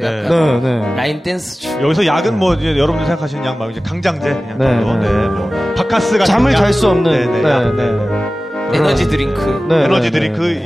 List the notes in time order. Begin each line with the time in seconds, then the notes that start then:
0.36 G3 A#3 D#4
0.79 G3 A#3 D#4
1.63 F#3 B3 D#4
2.06 F#3 B3 D#4
2.49 G#1
2.90 G#3 C4 D#4
3.33 G#3 C4 D#4
3.77 G1
4.19 G3 A#3 D4
4.62 G2 G3 A#3 D4
4.86 F2 A#4
5.05 D#2 G4
5.39 C5
5.51 G3 A#3 D#4 A#4
5.94 G3 A#3 D#4 A#4
6.29 A#4
6.37 B1 G#4
6.79 F#3 B3 D#4 F#4
7.03 F4
7.23 F#3 B3 D#4 F#4
7.44 B4
7.64 G#1 G#4
7.99 C5
8.07 G#3 C4 D#4 A#4
8.49 G#3 C4 D#4 A#4
8.91 G1 G#4
9.36 G3 A#3 D4 G4
9.59 F4
9.81 G3 A#3 D4 G4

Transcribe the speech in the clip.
네. 약간. 네, 네. 라인 댄스 춤. 여기서 약은 뭐 이제 여러분들 생각하시는 약 말고 이제 강장제 그냥 네, 정도. 네, 네, 네. 뭐 박카스 같은 잠을 약. 잘수 없는 네, 네, 네, 약. 네. 네, 네. 에너지 드링크. 네. 네, 에너지 네, 드링크 네, 네.